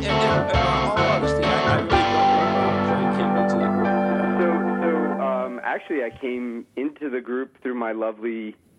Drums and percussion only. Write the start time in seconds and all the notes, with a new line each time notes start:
0.31 snare, closed hi-hat
0.54 kick, closed hi-hat
0.97 closed hi-hat
1.22 snare
1.44 mid tom
1.68 floor tom
1.91 kick, crash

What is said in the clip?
and, and in all honesty, I, I really don't remember how Clay came into the group. Uh, So, so um, actually, I came into the group through my lovely